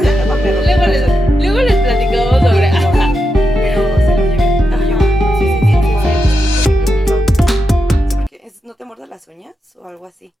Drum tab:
HH |------------------------------------------------|------------------------------------------------|------------------------------------------------|------------------------------------------------|
CP |------------------------------------------------|------------------------------------------------|------------------------------------------------|------------------------------------------------|
SD |------------------------------------------------|------------------------------------------------|------------------------------------------------|------------------------------------------------|
BD |------------------------------------------------|------------------------------------------------|------------------------------------------------|------------------------------------------------|

HH |x-----x-----x-----x-x-x-x-----x-----x-----x-----|
CP |------------------------x-----------------------|
SD |------------------------o-----------------------|
BD |o-----------------o--o--------o-----o-----------|